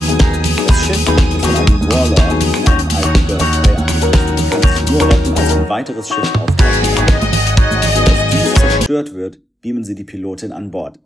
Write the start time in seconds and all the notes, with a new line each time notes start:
Already playing: D#2 B3 G#5 D#6
0.08 F#3 B3 D#4 G#4, muted clean electric guitar stroke, closed hi-hat, cabasa
0.19 D#2 D#4 G#4 A#4, kick, snare, closed hi-hat, cabasa
0.34 cabasa
0.44 open hi-hat, low conga, cabasa
0.57 F#3 B3 D#4 G#4, finger snap, cabasa
0.68 D#2 D#4 G#4 B4, kick, closed hi-hat, cabasa
0.82 snare, closed hi-hat
0.93 muted clean electric guitar stroke, open hi-hat, high conga, cabasa
1.06 D#2 F#3 B3 D#4 G#4 B4, finger snap, closed hi-hat, cabasa
1.18 kick, snare, closed hi-hat, cabasa
1.31 muted clean electric guitar stroke, closed hi-hat
1.42 D#2 F#3 B3 D#4 F#4 G#4 C#5, open hi-hat, low conga, cabasa
1.56 F#3 B3 D#4 G#4, closed hi-hat, cabasa
1.67 kick, closed hi-hat, cabasa
1.81 D#2, high conga, cabasa
1.91 finger snap, open hi-hat, low conga, cabasa
2.05 muted clean electric guitar stroke, closed hi-hat, cabasa
2.16 D#2 D#4 G#4 C#5, kick, snare, closed hi-hat, cabasa
2.29 F#3 B3 D#4 G#4, cabasa
2.41 open hi-hat, low conga, cabasa
2.54 finger snap, cabasa
2.65 D#2 D#4 F#4 C#5 F#5, kick, closed hi-hat, cabasa
2.79 closed hi-hat
2.90 muted clean electric guitar stroke, open hi-hat, high conga, cabasa
3.03 D#2 D#4 F#4 C#5, finger snap, closed hi-hat, cabasa
3.15 kick, snare, closed hi-hat, cabasa
3.28 muted clean electric guitar stroke, closed hi-hat
3.39 D#2 D#4 F#4 C#5, open hi-hat, low conga, cabasa
3.53 closed hi-hat, cabasa
3.64 kick, closed hi-hat, cabasa
3.77 D#2, high conga, cabasa
3.88 finger snap, open hi-hat, low conga, cabasa
4.01 F#3 C#4 D#4 A#4, muted clean electric guitar stroke, closed hi-hat, cabasa
4.13 D#2 D#4 F#4 A#4, kick, snare, closed hi-hat, cabasa
4.27 cabasa
4.37 open hi-hat, low conga, cabasa
4.50 F#3 C#4 D#4 A#4, finger snap, cabasa
4.62 D#2 D#4 F#4 C#5, kick, closed hi-hat, cabasa
4.76 snare, closed hi-hat, cabasa
4.87 muted clean electric guitar stroke, open hi-hat, high conga, cabasa
5.00 D#2 F#3 C#4 D#4 F#4 A#4 C#5, finger snap, closed hi-hat, cabasa
5.11 kick, snare, closed hi-hat, cabasa
5.25 muted clean electric guitar stroke, closed hi-hat, cabasa
5.35 D#2 F#3 C#4 D#4 F#4 G#4 A#4, open hi-hat, low conga, cabasa
5.49 F#3 C#4 D#4 A#4, closed hi-hat, cabasa
5.98 muted clean electric guitar stroke
6.10 D#4 F#4 C#5
6.23 snare
6.35 mid tom
6.48 mid tom
6.58 G#1 F#3 B3 D#4 F#4 G#4 B4 F#5 G#5, kick, closed hi-hat, crash, cabasa
6.73 closed hi-hat, cabasa
6.83 G#4, open hi-hat, muted conga, high conga, cabasa
6.97 G#1 D#4 F#4 G#4 B4, finger snap, closed hi-hat, cabasa
7.08 D#5, kick, snare, closed hi-hat, cabasa
7.21 closed hi-hat, muted conga
7.32 G#1, muted clean electric guitar stroke, open hi-hat, low conga, cabasa
7.47 closed hi-hat, cabasa
7.57 D#4 F#4 G#4 C#5 D#5, kick, closed hi-hat, cabasa
7.71 G#1, muted conga, high conga, cabasa
7.82 open hi-hat, low conga, cabasa
7.95 F#3 B3 D#4 G#4, closed hi-hat, cabasa
8.06 G#1, kick, snare, closed hi-hat, muted conga, cabasa
8.19 muted clean electric guitar stroke
8.31 muted clean electric guitar stroke, open hi-hat, low conga, cabasa
8.44 F#3 B3 D#4 G#4, cabasa
8.55 G#1 D#4 F#4 G#4 B4 C#5 F5, kick, closed hi-hat, muted conga, cabasa
8.70 snare, closed hi-hat, cabasa
8.80 B4, open hi-hat, high conga, cabasa